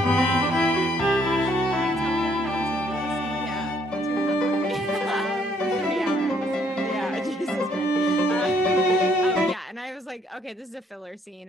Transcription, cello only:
\new Staff \with { instrumentName = "Cello" } { \time 4/4 \key g \major \tempo 4 = 127 e,2 c,2 | d,2.~ d,8 r8 | d'4. g'2 fis'8 | e'8 d'8 c'2~ c'8 r8 |
d'4. fis'2 e'8 | }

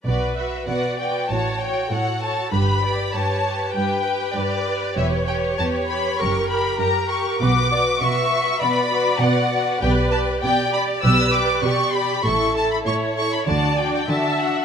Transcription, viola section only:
\new Staff \with { instrumentName = "Viola section" } { \time 4/4 \key b \minor \tempo 4 = 98 b'4 d''4 cis''4 a'4 | b'8 d''8 cis''4 b'2 | cis''2 ais'2 | b'8 d''8 e''4 d''2 |
\key g \lydian b'4 d''4 b'4 g'4 | a'4 cis''4 d''4 e''4 | }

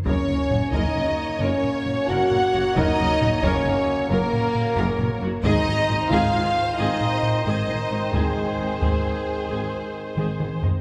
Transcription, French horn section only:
\new Staff \with { instrumentName = "French horn section" } { \time 12/8 \key ges \lydian \tempo 4. = 89 des'4. ees'4. des'4. ges'4. | ees'4. des'4. bes2~ bes8 r8 | ees'4. f'4. ees'4. ees'4. | aes1~ aes4. r8 | }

